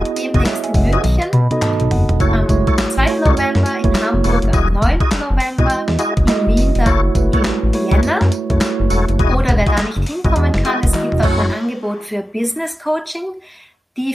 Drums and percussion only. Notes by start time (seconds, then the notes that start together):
0.05 closed hi-hat
0.16 closed hi-hat, tambourine
0.34 kick, closed hi-hat
0.45 snare, clap, closed hi-hat, tambourine
0.64 closed hi-hat
0.74 kick, open hi-hat, tambourine
0.93 closed hi-hat
1.04 closed hi-hat, high tom
1.22 closed hi-hat
1.33 closed hi-hat, mid tom
1.51 closed hi-hat, mid tom
1.62 clap, closed hi-hat, mid tom
1.80 closed hi-hat
1.91 floor tom, open hi-hat
2.09 closed hi-hat, floor tom
2.20 kick, closed hi-hat, tambourine
2.49 kick, closed hi-hat, tambourine
2.67 kick, closed hi-hat
2.78 snare, clap, closed hi-hat, tambourine
3.07 open hi-hat
3.26 kick, closed hi-hat
3.37 closed hi-hat, tambourine
3.55 snare
3.66 closed hi-hat, tambourine
3.84 kick, closed hi-hat
3.95 snare, clap, closed hi-hat, tambourine
4.24 open hi-hat, tambourine
4.42 closed hi-hat
4.53 kick, closed hi-hat, tambourine
4.82 kick, closed hi-hat, tambourine
5.00 kick, closed hi-hat
5.11 snare, clap, closed hi-hat, tambourine
5.40 open hi-hat
5.58 kick, closed hi-hat
5.70 closed hi-hat, tambourine
5.88 snare
5.99 closed hi-hat, tambourine
6.17 kick, closed hi-hat
6.28 snare, clap, closed hi-hat, tambourine
6.57 open hi-hat, tambourine
6.75 closed hi-hat
6.86 kick, closed hi-hat, tambourine
7.15 kick, closed hi-hat, tambourine
7.33 kick, closed hi-hat
7.44 snare, clap, closed hi-hat, tambourine
7.73 open hi-hat
7.91 kick, closed hi-hat
8.03 closed hi-hat, tambourine
8.21 snare
8.32 closed hi-hat, tambourine
8.50 kick, closed hi-hat
8.61 snare, clap, closed hi-hat, tambourine
8.90 open hi-hat, tambourine
9.08 closed hi-hat
9.19 kick, closed hi-hat
9.48 kick, closed hi-hat
9.66 kick, closed hi-hat
9.77 snare, clap, closed hi-hat
10.06 open hi-hat
10.24 kick, closed hi-hat
10.36 closed hi-hat
10.54 snare
10.65 closed hi-hat
10.83 kick, closed hi-hat
10.94 clap, closed hi-hat, high tom
11.12 mid tom
11.23 kick, clap, crash